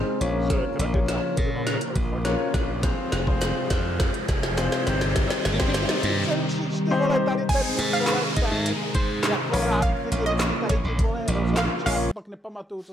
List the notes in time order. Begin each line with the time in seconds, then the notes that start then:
Already playing: C3 D#3 G#3 C4 D#4 G#4 C5, riser
0.21 A#1 C#3 F3 A#3 C#4 F4 A#4 C#5, closed hi-hat
0.50 kick, snare, closed hi-hat
0.79 A#1, closed hi-hat
0.93 C#4 F4 A#4 C#5, kick
1.08 snare, closed hi-hat
1.37 A#2, kick, closed hi-hat
1.67 snare, closed hi-hat
1.81 closed hi-hat
1.96 A#1, kick, closed hi-hat
2.25 C#4 F4 A#4 C#5, snare, closed hi-hat
2.54 A#1, kick, snare, closed hi-hat
2.83 C3 G#3 C4 F4 G#4 C5, kick, snare, closed hi-hat
3.12 F1, snare, closed hi-hat
3.27 C4 F4 G#4 C5, kick
3.42 snare, clap, closed hi-hat
3.70 F2, kick, snare, closed hi-hat
4.00 kick, snare, closed hi-hat
4.14 closed hi-hat
4.29 F1, kick, snare, closed hi-hat
4.43 snare
4.58 C4 F4 G#4 C5, snare, clap, closed hi-hat
4.72 snare
4.87 G1 D#3 G3 C4 D#4 G4 C5, snare, closed hi-hat
5.01 snare
5.16 kick, snare, closed hi-hat
5.30 snare
5.45 G1, snare, closed hi-hat
5.60 C4 D#4 G4 C5, kick, snare
5.74 snare, clap, closed hi-hat
5.89 snare
6.03 G2, closed hi-hat
6.91 C4 D#4 G4 C5
7.49 C3 D#3 G#3 C4 D#4 G#4 C5 G#5, kick, closed hi-hat, crash, downlifter
7.79 G#2, closed hi-hat
7.93 F5
8.06 snare, clap, closed hi-hat
8.36 G#2 D#5, kick, closed hi-hat
8.52 G#2
8.66 closed hi-hat
8.95 G#2 C5, kick, closed hi-hat
9.23 snare, clap, closed hi-hat
9.53 A#1 C#3 F3 A#3 C#4 F4 A#4 C#5, open hi-hat
9.82 F5, kick, closed hi-hat
10.12 A#1, closed hi-hat
10.26 D#5
10.40 snare, clap, closed hi-hat
10.69 A#1 C#5, kick, closed hi-hat
10.84 A#1
10.99 kick, closed hi-hat
11.28 A#1, closed hi-hat
11.56 F5, snare, clap, closed hi-hat
11.86 A#1 A#3 C#4 F4 A#4 C#5 F5, open hi-hat